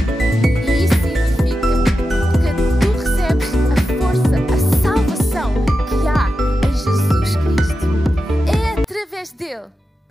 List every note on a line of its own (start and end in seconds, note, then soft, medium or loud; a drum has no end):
0.00 0.11 A1 medium
0.00 1.37 C#3 medium
0.00 1.37 A3 medium
0.00 3.26 B3 medium
0.00 1.37 E4 medium
0.00 0.21 A6 medium
0.08 0.28 C#4 medium
0.08 0.19 C#4 medium
0.08 0.28 E4 medium
0.08 0.19 E4 medium
0.08 0.28 A4 medium
0.08 0.20 B4 medium
0.08 0.28 C#5 medium
0.08 0.18 E5 medium
0.08 shaker medium
0.20 0.30 A1 loud
0.20 0.30 B3 medium
0.20 0.35 C#4 medium
0.20 0.31 E4 medium
0.20 0.31 B4 medium
0.20 0.44 B6 loud
0.20 open hi-hat medium
0.20 shaker medium
0.32 0.61 A2 medium
0.32 0.42 A4 medium
0.32 muted clean electric guitar stroke soft
0.32 shaker medium
0.43 0.54 E3 medium
0.43 0.57 C#4 medium
0.43 0.57 E4 medium
0.43 0.57 A4 medium
0.43 0.57 B4 medium
0.43 0.54 C#7 loud
0.43 muted clean electric guitar stroke soft
0.43 kick loud
0.43 closed hi-hat medium
0.43 shaker medium
0.56 0.66 E3 medium
0.56 0.66 C#4 medium
0.56 0.67 E4 medium
0.56 0.68 B4 medium
0.56 shaker soft
0.67 0.77 A1 loud
0.67 0.78 E3 medium
0.67 0.87 C#4 medium
0.67 0.83 C#4 medium
0.67 0.87 E4 medium
0.67 0.79 E4 medium
0.67 0.87 A4 medium
0.67 0.78 B4 medium
0.67 0.87 C#5 medium
0.67 1.17 B6 loud
0.67 open hi-hat medium
0.67 shaker medium
0.79 1.08 E2 loud
0.79 muted clean electric guitar stroke medium
0.79 shaker medium
0.91 1.02 A4 loud
0.91 kick loud
0.91 snare loud
0.91 clap loud
0.91 closed hi-hat medium
0.91 shaker medium
1.03 1.23 C#4 medium
1.03 1.23 E4 medium
1.03 1.23 A4 medium
1.03 1.23 B4 medium
1.03 1.14 E5 medium
1.03 muted clean electric guitar stroke soft
1.03 shaker medium
1.15 1.34 A1 loud
1.15 1.34 C#4 medium
1.15 1.27 E4 medium
1.15 1.26 B4 medium
1.15 1.38 A6 medium
1.15 open hi-hat medium
1.15 shaker medium
1.27 muted clean electric guitar stroke soft
1.27 shaker medium
1.39 1.49 E3 loud
1.39 3.28 E3 medium
1.39 3.28 G3 medium
1.39 1.52 B3 medium
1.39 1.52 E4 medium
1.39 1.52 G4 medium
1.39 3.28 G4 medium
1.39 1.52 B4 medium
1.39 muted clean electric guitar stroke soft
1.39 kick loud
1.39 closed hi-hat medium
1.39 shaker medium
1.51 1.62 E4 medium
1.51 1.62 G4 medium
1.51 1.63 B4 medium
1.51 shaker medium
1.63 2.01 E1 loud
1.63 1.73 E3 medium
1.63 1.82 B3 medium
1.63 1.78 E4 medium
1.63 1.82 E4 medium
1.63 1.82 G4 medium
1.63 1.74 G4 medium
1.63 1.83 B4 medium
1.63 1.73 B4 medium
1.63 2.07 E6 loud
1.63 open hi-hat medium
1.63 shaker medium
1.75 1.85 B3 medium
1.75 muted clean electric guitar stroke soft
1.75 shaker medium
1.87 kick loud
1.87 snare loud
1.87 clap loud
1.87 closed hi-hat medium
1.87 shaker medium
1.98 2.18 B3 medium
1.98 2.18 E4 medium
1.98 2.09 E4 medium
1.98 2.18 G4 medium
1.98 2.10 G4 medium
1.98 2.10 B4 medium
1.98 2.18 B4 medium
1.98 2.09 E5 medium
1.98 shaker medium
2.10 2.20 E1 medium
2.10 2.21 G3 medium
2.10 2.25 E4 medium
2.10 2.22 G4 medium
2.10 2.21 B4 medium
2.10 3.05 F#6 loud
2.10 open hi-hat medium
2.10 shaker medium
2.22 2.51 E2 medium
2.22 2.33 G4 medium
2.22 muted clean electric guitar stroke medium
2.22 shaker medium
2.34 2.45 E3 medium
2.34 2.47 B3 medium
2.34 2.47 E4 medium
2.34 2.47 G4 medium
2.34 2.47 B4 medium
2.34 muted clean electric guitar stroke soft
2.34 kick loud
2.34 closed hi-hat medium
2.34 shaker medium
2.46 2.57 E3 medium
2.46 2.57 E4 medium
2.46 2.57 G4 medium
2.46 2.58 B4 loud
2.46 shaker soft
2.58 2.68 E1 medium
2.58 2.68 E3 medium
2.58 2.77 B3 medium
2.58 2.77 E4 medium
2.58 2.73 E4 medium
2.58 2.78 G4 medium
2.58 2.70 G4 medium
2.58 2.78 B4 medium
2.58 2.69 B4 medium
2.58 open hi-hat medium
2.58 shaker medium
2.70 2.99 B1 loud
2.70 muted clean electric guitar stroke soft
2.70 shaker medium
2.82 3.01 E4 medium
2.82 2.92 G4 medium
2.82 2.93 G4 medium
2.82 2.93 B4 loud
2.82 kick loud
2.82 snare loud
2.82 clap loud
2.82 closed hi-hat medium
2.82 shaker medium
2.94 3.13 B3 medium
2.94 3.13 E4 medium
2.94 3.13 G4 medium
2.94 3.13 B4 medium
2.94 3.04 E5 medium
2.94 muted clean electric guitar stroke soft
2.94 shaker medium
3.06 3.25 E1 loud
3.06 4.92 F#6 loud
3.06 muted clean electric guitar stroke soft
3.06 open hi-hat medium
3.06 shaker medium
3.17 3.29 E4 medium
3.17 3.29 G4 medium
3.17 3.29 B4 medium
3.17 shaker medium
3.29 5.18 D3 medium
3.29 3.40 D3 loud
3.29 5.18 A3 medium
3.29 3.42 B3 medium
3.29 5.18 B3 medium
3.29 3.42 D4 medium
3.29 5.18 F#4 medium
3.29 3.43 F#4 medium
3.29 3.43 A4 medium
3.29 muted clean electric guitar stroke soft
3.29 kick loud
3.29 closed hi-hat medium
3.29 shaker medium
3.41 3.52 D4 medium
3.41 3.52 A4 medium
3.41 3.53 B4 medium
3.41 clap medium
3.41 shaker medium
3.53 3.92 B1 medium
3.53 3.64 D3 medium
3.53 3.73 B3 medium
3.53 3.68 D4 medium
3.53 3.73 D4 medium
3.53 3.73 F#4 medium
3.53 3.73 A4 medium
3.53 3.65 A4 medium
3.53 3.64 B4 medium
3.53 open hi-hat medium
3.53 shaker medium
3.65 3.76 B3 medium
3.65 muted clean electric guitar stroke medium
3.65 shaker medium
3.77 muted clean electric guitar stroke medium
3.77 kick loud
3.77 snare loud
3.77 clap loud
3.77 closed hi-hat medium
3.77 shaker medium
3.89 4.08 B3 medium
3.89 4.09 D4 medium
3.89 3.99 D4 medium
3.89 4.09 F#4 medium
3.89 4.00 A4 medium
3.89 4.09 A4 loud
3.89 4.00 B4 medium
3.89 3.99 D5 medium
3.89 shaker medium
4.00 4.11 B1 medium
4.00 4.11 A3 medium
4.00 4.16 D4 medium
4.00 4.12 A4 medium
4.00 4.11 B4 medium
4.00 open hi-hat medium
4.00 shaker medium
4.13 4.42 B2 medium
4.13 4.23 F#4 medium
4.13 muted clean electric guitar stroke soft
4.13 shaker medium
4.25 4.35 D3 medium
4.25 4.38 B3 loud
4.25 4.38 D4 medium
4.25 4.38 F#4 medium
4.25 4.38 A4 loud
4.25 muted clean electric guitar stroke soft
4.25 kick loud
4.25 closed hi-hat medium
4.25 shaker medium
4.36 4.47 D3 medium
4.36 4.47 D4 medium
4.36 4.48 A4 medium
4.36 4.48 B4 medium
4.36 shaker soft
4.48 4.58 B1 medium
4.48 4.59 D3 medium
4.48 4.68 B3 medium
4.48 4.63 D4 medium
4.48 4.68 D4 medium
4.48 4.68 F#4 medium
4.48 4.60 A4 medium
4.48 4.68 A4 loud
4.48 4.59 B4 medium
4.48 open hi-hat medium
4.48 shaker medium
4.60 4.89 F#2 loud
4.60 muted clean electric guitar stroke medium
4.60 shaker medium
4.72 4.83 F#4 loud
4.72 kick loud
4.72 snare medium
4.72 closed hi-hat medium
4.72 shaker medium
4.84 5.04 B3 medium
4.84 5.04 D4 medium
4.84 5.04 F#4 medium
4.84 5.04 A4 loud
4.84 4.95 D5 medium
4.84 muted clean electric guitar stroke soft
4.84 shaker medium
4.96 5.06 B1 loud
4.96 5.15 D4 medium
4.96 5.07 A4 medium
4.96 5.07 B4 loud
4.96 snare loud
4.96 open hi-hat medium
4.96 shaker medium
5.08 muted clean electric guitar stroke soft
5.08 snare loud
5.08 shaker medium
5.20 8.74 D3 medium
5.20 5.30 D3 loud
5.20 8.84 A3 medium
5.20 5.39 B3 medium
5.20 7.09 B3 medium
5.20 5.39 G4 medium
5.20 7.09 G4 medium
5.20 5.40 A4 loud
5.20 muted clean electric guitar stroke soft
5.20 kick loud
5.20 crash medium
5.32 5.42 A3 medium
5.32 5.42 D4 medium
5.32 5.43 A4 medium
5.32 5.43 B4 medium
5.43 5.82 G1 medium
5.43 5.54 B3 medium
5.43 5.59 D4 medium
5.43 5.55 A4 medium
5.43 5.54 B4 medium
5.55 5.66 A3 medium
5.55 5.75 B3 medium
5.55 5.75 G4 medium
5.55 5.75 A4 medium
5.55 muted clean electric guitar stroke soft
5.68 5.78 D3 medium
5.68 6.14 D6 medium
5.68 finger snap loud
5.68 kick loud
5.79 5.90 B3 medium
5.79 5.90 D4 medium
5.79 5.90 A4 medium
5.79 5.91 B4 medium
5.91 6.30 G1 medium
5.91 6.02 D3 medium
5.91 6.17 B3 medium
5.91 6.06 D4 medium
5.91 6.17 G4 medium
5.91 6.18 A4 medium
5.91 6.03 A4 medium
5.91 6.02 B4 medium
6.03 6.14 A3 medium
6.03 muted clean electric guitar stroke soft
6.15 6.25 D3 medium
6.15 6.26 D6 medium
6.15 muted clean electric guitar stroke soft
6.15 kick loud
6.27 6.37 D4 medium
6.27 6.38 A4 medium
6.27 6.38 B4 medium
6.38 6.77 G1 medium
6.38 6.65 B3 medium
6.38 6.54 D4 medium
6.38 6.65 G4 medium
6.38 6.50 A4 medium
6.38 6.65 B4 medium
6.38 6.49 B4 medium
6.38 6.88 E6 medium
6.50 muted clean electric guitar stroke medium
6.62 6.82 D4 medium
6.62 6.74 A4 medium
6.62 6.73 B4 medium
6.62 finger snap loud
6.62 kick loud
6.75 6.85 B3 medium
6.75 muted clean electric guitar stroke medium
6.86 7.36 G2 loud
6.86 6.99 B3 medium
6.86 7.00 G4 medium
6.86 7.00 A4 medium
6.86 6.97 D6 medium
6.86 muted clean electric guitar stroke soft
6.98 7.09 D3 medium
6.98 7.14 D4 soft
6.98 7.10 A4 medium
6.98 7.10 B4 medium
7.10 7.21 E3 medium
7.10 7.30 D4 medium
7.10 8.84 E4 medium
7.10 7.30 E4 medium
7.10 7.30 F#4 medium
7.10 7.55 E6 medium
7.10 muted clean electric guitar stroke soft
7.10 kick loud
7.22 7.33 A3 medium
7.22 7.33 E4 medium
7.22 7.33 F#4 medium
7.22 7.34 D5 medium
7.34 7.73 D2 medium
7.34 7.45 D4 medium
7.34 7.49 E4 medium
7.34 7.46 F#4 medium
7.34 7.45 D5 medium
7.46 7.56 A3 medium
7.46 7.65 D4 medium
7.46 7.66 E4 medium
7.46 7.66 F#4 medium
7.58 7.68 E3 medium
7.58 8.02 F#6 medium
7.58 finger snap loud
7.58 muted clean electric guitar stroke soft
7.58 kick loud
7.70 7.80 D4 medium
7.70 7.80 E4 medium
7.70 7.81 F#4 medium
7.70 7.82 D5 medium
7.81 8.20 D2 medium
7.81 7.92 E3 medium
7.81 8.08 D4 medium
7.81 8.08 E4 medium
7.81 7.97 E4 medium
7.81 8.08 F#4 medium
7.81 7.93 F#4 medium
7.81 7.92 D5 medium
7.94 8.04 A3 medium
7.94 muted clean electric guitar stroke soft
8.06 8.16 E3 medium
8.06 muted clean electric guitar stroke soft
8.06 kick loud
8.17 8.28 E4 medium
8.17 8.29 F#4 medium
8.17 8.29 D5 medium
8.29 8.68 D2 medium
8.29 8.55 D4 medium
8.29 8.44 E4 medium
8.29 8.55 E4 medium
8.29 8.41 F#4 medium
8.29 8.56 A4 loud
8.29 8.40 D5 medium
8.41 muted clean electric guitar stroke medium
8.53 finger snap loud
8.53 kick loud
8.65 8.75 D4 medium
8.65 muted clean electric guitar stroke soft
8.77 8.84 A1 loud
8.77 8.84 C#3 medium
8.77 8.84 E3 medium
8.77 8.84 C#4 medium
8.77 8.84 E4 medium
8.77 8.84 A4 loud
8.77 8.84 A4 medium
8.77 8.84 C#5 medium